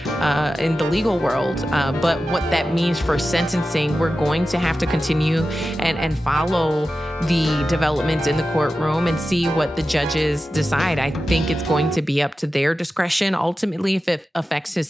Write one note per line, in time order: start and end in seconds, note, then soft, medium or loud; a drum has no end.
0.05 0.17 A1 medium
0.05 0.53 D3 medium
0.05 0.53 A#3 medium
0.05 0.53 C4 medium
0.05 0.40 C4 medium
0.05 0.40 F4 medium
0.05 0.40 G4 medium
0.05 0.54 G4 medium
0.05 0.40 D5 medium
0.05 snare medium
0.05 ride medium
0.18 0.89 F1 medium
0.55 0.92 G3 medium
0.55 0.92 D4 medium
0.55 0.91 F4 medium
0.55 0.91 A#4 medium
0.55 closed hi-hat soft
0.80 0.89 G#4 medium
0.80 0.89 C5 medium
0.80 0.89 D5 medium
0.80 0.89 A#5 medium
0.93 1.49 A#1 medium
0.93 1.17 G#3 medium
0.93 1.17 C4 medium
0.93 1.17 D4 medium
0.93 1.17 F4 medium
0.93 kick soft
0.93 open hi-hat soft
1.18 1.53 F3 medium
1.18 1.53 C4 medium
1.18 1.53 D4 medium
1.18 1.54 G4 loud
1.30 closed hi-hat soft
1.52 1.66 G#1 medium
1.52 2.01 D3 medium
1.52 1.88 F3 medium
1.52 2.01 A#3 medium
1.52 2.01 C4 medium
1.52 1.88 C4 medium
1.52 1.88 D4 medium
1.52 2.01 G#4 medium
1.52 1.88 G#4 medium
1.67 2.13 F1 medium
1.67 kick soft
1.67 open hi-hat soft
1.91 2.04 G#3 medium
1.91 2.04 D4 medium
1.91 2.04 F4 medium
1.91 2.04 A#4 medium
2.04 2.33 F3 medium
2.04 2.33 C4 medium
2.04 2.32 D4 medium
2.04 2.32 G#4 medium
2.04 closed hi-hat soft
2.15 2.27 C2 medium
2.27 2.40 D2 medium
2.27 2.75 F4 medium
2.27 2.75 D5 medium
2.27 2.75 F5 medium
2.27 2.75 G5 loud
2.40 3.11 D#2 medium
2.40 2.77 G3 medium
2.40 2.77 D4 medium
2.40 2.77 F4 medium
2.40 2.77 A4 medium
2.40 kick soft
2.40 open hi-hat soft
2.78 3.02 F3 medium
2.78 3.02 A#3 medium
2.78 3.02 D4 medium
2.78 3.02 G4 medium
2.78 closed hi-hat soft
3.00 3.39 G3 medium
3.00 3.39 D4 medium
3.00 3.39 F4 medium
3.00 3.39 A#4 medium
3.00 kick medium
3.00 ride medium
3.13 3.84 A#1 medium
3.13 3.36 D#3 soft
3.13 3.35 G3 soft
3.13 3.36 D4 soft
3.13 3.36 F4 medium
3.37 3.47 F4 medium
3.37 3.47 D5 medium
3.37 3.47 D#5 medium
3.37 3.47 G5 medium
3.37 snare soft
3.52 3.87 F3 medium
3.52 3.87 A#3 medium
3.52 3.87 D4 medium
3.52 3.87 G4 medium
3.52 closed hi-hat medium
3.88 4.59 G#1 medium
3.88 4.45 F#3 soft
3.88 4.45 A#3 soft
3.88 4.14 A#3 medium
3.88 4.45 C4 soft
3.88 4.13 C4 medium
3.88 4.14 D#4 medium
3.88 4.45 G#4 soft
3.88 kick soft
3.88 open hi-hat soft
3.92 4.14 F#3 medium
4.14 4.51 A#3 medium
4.14 4.50 C4 medium
4.14 4.51 D#4 medium
4.14 4.50 F4 medium
4.25 closed hi-hat soft
4.49 4.88 D#3 medium
4.49 4.88 A#3 medium
4.49 4.87 C4 medium
4.49 4.88 F#4 medium
4.49 open hi-hat soft
4.62 5.19 C2 medium
4.62 kick soft
4.62 snare soft
4.62 open hi-hat soft
4.86 5.01 F#3 medium
4.86 5.01 C4 medium
4.86 5.01 D#4 medium
4.86 4.95 F#4 medium
4.86 5.01 G#4 medium
4.86 4.95 A#4 medium
4.86 4.95 C5 medium
4.86 4.95 G#5 medium
4.86 kick soft
4.99 5.32 A#3 medium
4.99 5.31 C4 medium
4.99 5.32 F#4 medium
4.99 closed hi-hat soft
5.03 5.32 D#3 medium
5.23 5.36 G#1 medium
5.23 open hi-hat soft
5.36 5.93 G1 medium
5.36 5.73 F3 medium
5.36 5.58 F#3 medium
5.36 5.58 A3 soft
5.36 5.73 D4 medium
5.36 5.59 E4 soft
5.36 5.59 G#4 medium
5.36 5.73 A#4 medium
5.36 kick soft
5.36 open hi-hat soft
5.41 5.73 A4 medium
5.49 snare soft
5.60 5.93 G3 medium
5.60 5.93 A#3 soft
5.60 5.93 F4 soft
5.60 5.93 A4 medium
5.60 snare soft
5.73 closed hi-hat soft
5.78 5.98 F3 medium
5.78 5.98 A#3 medium
5.78 5.98 D4 medium
5.78 5.98 A4 medium
5.96 6.10 F#1 medium
5.96 6.06 F4 medium
5.96 6.06 A4 medium
5.96 6.06 A#4 medium
5.96 6.06 G5 medium
6.10 6.67 A#1 medium
6.10 kick soft
6.10 open hi-hat soft
6.34 6.43 F4 medium
6.34 6.43 A4 medium
6.34 6.43 A#4 medium
6.34 6.43 G5 medium
6.47 6.83 F3 medium
6.47 6.83 D4 medium
6.47 6.83 A4 medium
6.47 6.83 A#4 medium
6.47 closed hi-hat soft
6.70 muted upright bass stroke soft
6.70 open hi-hat soft
6.84 7.55 F1 medium
6.84 7.23 C4 medium
6.84 7.23 F4 medium
6.84 7.23 A4 medium
6.84 7.23 D5 loud
6.84 kick soft
6.84 open hi-hat soft
7.22 7.47 A3 medium
7.22 7.46 D#4 medium
7.22 7.46 F4 medium
7.22 7.46 C5 medium
7.22 closed hi-hat soft
7.44 7.81 C4 medium
7.44 7.80 F4 medium
7.44 7.81 A4 medium
7.44 7.80 D#5 medium
7.44 snare medium
7.44 ride medium
7.59 8.15 C2 medium
7.59 7.80 F3 soft
7.59 7.80 C4 soft
7.59 7.80 D#4 soft
7.59 7.81 A4 medium
7.96 8.32 A3 medium
7.96 8.31 D#4 medium
7.96 8.32 F4 medium
7.96 8.32 C5 medium
7.96 closed hi-hat soft
8.18 8.32 C2 medium
8.18 8.67 D4 medium
8.18 8.67 A#4 medium
8.18 8.67 C5 medium
8.18 8.67 G5 medium
8.18 open hi-hat soft
8.32 9.03 A#1 medium
8.32 8.69 G3 medium
8.32 8.68 D4 medium
8.32 8.68 F4 medium
8.32 8.69 C5 medium
8.32 kick soft
8.32 open hi-hat soft
8.69 8.94 G3 medium
8.69 8.95 D4 medium
8.69 8.93 F4 medium
8.69 8.94 A#4 medium
8.69 closed hi-hat soft
8.93 9.28 C4 medium
8.93 9.28 F4 medium
8.93 9.28 G4 medium
8.93 9.29 D5 medium
8.93 open hi-hat soft
9.07 9.63 F1 medium
9.07 9.28 G3 medium
9.07 9.28 C4 soft
9.07 9.28 D4 soft
9.07 9.28 A#4 medium
9.07 kick soft
9.07 open hi-hat soft
9.43 9.79 G3 medium
9.43 9.59 D4 medium
9.43 9.79 D4 medium
9.43 9.79 F4 medium
9.43 9.59 A#4 medium
9.43 9.79 A#4 medium
9.43 9.59 C5 medium
9.43 9.59 G5 medium
9.43 closed hi-hat soft
9.66 9.79 D2 medium
9.80 10.37 C#2 medium
9.80 10.89 G#3 medium
9.80 10.89 B3 medium
9.80 10.89 C#4 medium
9.80 10.89 F4 medium
9.80 kick soft
9.80 open hi-hat soft
10.03 10.13 F4 medium
10.03 10.13 B4 medium
10.03 10.13 C#5 medium
10.03 10.13 G#5 medium
10.17 closed hi-hat soft
10.40 muted upright bass stroke soft
10.54 11.24 G#1 medium
10.54 10.75 G#3 soft
10.54 10.76 C#4 soft
10.54 10.75 F4 soft
10.54 10.76 B4 soft
10.54 snare soft
10.78 snare medium
10.91 11.27 F3 medium
10.91 11.27 G#3 medium
10.91 11.27 B3 medium
10.91 11.27 C#4 medium
10.91 floor tom medium
11.15 floor tom medium
11.28 11.64 C#2 medium
11.28 11.50 F#3 medium
11.28 11.66 F#3 medium
11.28 11.49 A#3 soft
11.28 11.65 A#3 medium
11.28 11.50 C#4 medium
11.28 11.66 C#4 loud
11.28 11.50 F4 soft
11.28 11.65 F4 loud
11.28 11.50 A#4 medium
11.28 kick medium
11.28 crash medium
11.65 11.96 F2 medium
11.65 11.96 C#3 medium
11.65 11.96 A#3 medium
11.65 11.96 F4 medium
11.65 11.96 F#4 loud
11.65 kick soft
11.65 hi-hat pedal medium
11.65 ride medium